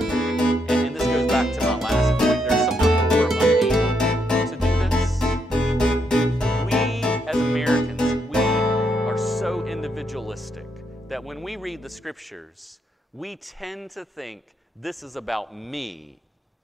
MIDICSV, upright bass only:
0, 0, Header, 1, 2, 480
1, 0, Start_track
1, 0, Key_signature, 0, "minor"
1, 0, Tempo, 300903
1, 150, Time_signature, 3, 2, 24, 8
1, 7346, Key_signature, 0, "minor"
1, 10710, Tempo, 313972
1, 12150, Tempo, 339943
1, 13110, Tempo, 354191
1, 20495, End_track
2, 0, Start_track
2, 0, Title_t, "Upright bass"
2, 0, Program_c, 0, 32
2, 128, Note_on_c, 0, 40, 89
2, 1287, Note_off_c, 0, 40, 0
2, 1589, Note_on_c, 0, 36, 94
2, 2739, Note_off_c, 0, 36, 0
2, 3011, Note_on_c, 0, 35, 88
2, 3400, Note_off_c, 0, 35, 0
2, 3487, Note_on_c, 0, 37, 80
2, 3902, Note_off_c, 0, 37, 0
2, 3980, Note_on_c, 0, 39, 75
2, 4390, Note_off_c, 0, 39, 0
2, 4478, Note_on_c, 0, 40, 88
2, 5625, Note_off_c, 0, 40, 0
2, 5893, Note_on_c, 0, 33, 91
2, 7050, Note_off_c, 0, 33, 0
2, 7334, Note_on_c, 0, 29, 91
2, 8492, Note_off_c, 0, 29, 0
2, 8774, Note_on_c, 0, 28, 83
2, 9164, Note_off_c, 0, 28, 0
2, 9259, Note_on_c, 0, 36, 78
2, 9672, Note_off_c, 0, 36, 0
2, 9759, Note_on_c, 0, 35, 73
2, 10163, Note_off_c, 0, 35, 0
2, 10222, Note_on_c, 0, 33, 83
2, 11373, Note_off_c, 0, 33, 0
2, 11660, Note_on_c, 0, 28, 78
2, 12829, Note_off_c, 0, 28, 0
2, 13108, Note_on_c, 0, 33, 78
2, 17968, Note_off_c, 0, 33, 0
2, 20495, End_track
0, 0, End_of_file